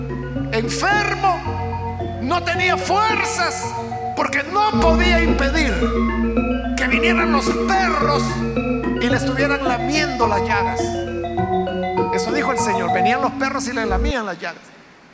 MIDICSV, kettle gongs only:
0, 0, Header, 1, 2, 480
1, 0, Start_track
1, 0, Tempo, 547945
1, 315, Time_signature, 4, 2, 24, 8
1, 8956, Tempo, 585938
1, 10396, Tempo, 626959
1, 12025, End_track
2, 0, Start_track
2, 0, Title_t, "Kettle gongs"
2, 0, Program_c, 0, 14
2, 0, Note_on_c, 0, 49, 71
2, 315, Note_on_c, 0, 61, 67
2, 757, Note_off_c, 0, 49, 0
2, 798, Note_on_c, 0, 59, 44
2, 868, Note_off_c, 0, 59, 0
2, 1274, Note_on_c, 0, 42, 69
2, 1717, Note_off_c, 0, 61, 0
2, 1754, Note_on_c, 0, 59, 44
2, 1824, Note_off_c, 0, 59, 0
2, 2235, Note_on_c, 0, 66, 69
2, 2675, Note_off_c, 0, 42, 0
2, 2711, Note_on_c, 0, 59, 53
2, 2781, Note_off_c, 0, 59, 0
2, 3187, Note_on_c, 0, 46, 60
2, 3635, Note_off_c, 0, 66, 0
2, 3671, Note_on_c, 0, 59, 51
2, 3741, Note_off_c, 0, 59, 0
2, 4149, Note_on_c, 0, 70, 80
2, 4195, Note_on_c, 0, 34, 102
2, 4590, Note_off_c, 0, 46, 0
2, 4629, Note_on_c, 0, 59, 40
2, 4699, Note_off_c, 0, 59, 0
2, 5550, Note_off_c, 0, 70, 0
2, 5589, Note_on_c, 0, 59, 49
2, 5659, Note_off_c, 0, 59, 0
2, 6063, Note_on_c, 0, 70, 69
2, 6543, Note_on_c, 0, 59, 52
2, 6613, Note_off_c, 0, 59, 0
2, 7010, Note_off_c, 0, 34, 0
2, 7019, Note_on_c, 0, 49, 64
2, 7465, Note_off_c, 0, 70, 0
2, 7509, Note_on_c, 0, 59, 47
2, 7579, Note_off_c, 0, 59, 0
2, 7981, Note_on_c, 0, 61, 63
2, 8427, Note_off_c, 0, 49, 0
2, 8467, Note_on_c, 0, 59, 54
2, 8537, Note_off_c, 0, 59, 0
2, 8957, Note_on_c, 0, 42, 59
2, 9394, Note_off_c, 0, 61, 0
2, 9431, Note_on_c, 0, 59, 44
2, 9496, Note_off_c, 0, 59, 0
2, 9906, Note_on_c, 0, 66, 68
2, 10364, Note_off_c, 0, 42, 0
2, 10394, Note_on_c, 0, 59, 41
2, 10455, Note_off_c, 0, 59, 0
2, 10863, Note_on_c, 0, 46, 64
2, 11311, Note_off_c, 0, 66, 0
2, 11341, Note_on_c, 0, 59, 47
2, 11402, Note_off_c, 0, 59, 0
2, 11823, Note_on_c, 0, 70, 62
2, 11860, Note_on_c, 0, 34, 100
2, 12025, Note_off_c, 0, 34, 0
2, 12025, Note_off_c, 0, 46, 0
2, 12025, Note_off_c, 0, 70, 0
2, 12025, End_track
0, 0, End_of_file